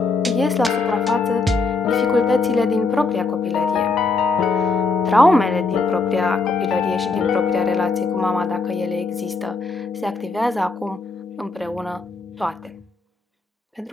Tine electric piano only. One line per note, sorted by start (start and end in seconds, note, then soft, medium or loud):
0.00 0.65 F#3 medium
0.00 0.65 C#4 medium
0.00 0.66 G#4 medium
0.00 0.65 A4 medium
0.00 0.67 A#4 soft
0.00 0.67 D#5 soft
0.00 0.67 E5 medium
0.65 1.87 G3 medium
0.65 1.88 D4 medium
0.65 1.88 A4 medium
0.65 1.87 A#4 medium
0.65 1.47 F5 medium
1.07 1.44 A5 soft
1.48 1.85 F5 medium
1.85 4.34 G#3 medium
1.85 4.35 D#4 medium
1.85 4.36 A#4 medium
1.91 4.37 B4 medium
1.91 3.53 F#5 medium
3.54 3.74 D#5 soft
3.54 3.74 A#5 soft
3.75 3.95 D#5 soft
3.75 3.95 G#5 medium
3.97 4.17 F#5 soft
3.97 4.17 B5 medium
4.18 4.60 D#5 soft
4.18 4.59 A#5 medium
4.38 5.74 F#3 medium
4.38 5.75 E4 medium
4.38 5.75 G#4 medium
4.38 5.74 A4 medium
4.38 5.76 F#5 medium
5.73 7.20 G3 medium
5.73 7.21 D4 medium
5.73 7.21 A4 medium
5.73 7.20 A#4 medium
5.73 6.22 F5 medium
6.23 6.45 F5 soft
6.47 6.69 G5 medium
6.71 7.18 A5 medium
7.13 11.58 G#3 medium
7.17 11.62 D#4 medium
7.17 11.66 A#4 medium
7.25 11.70 B4 medium
7.29 11.74 F#5 medium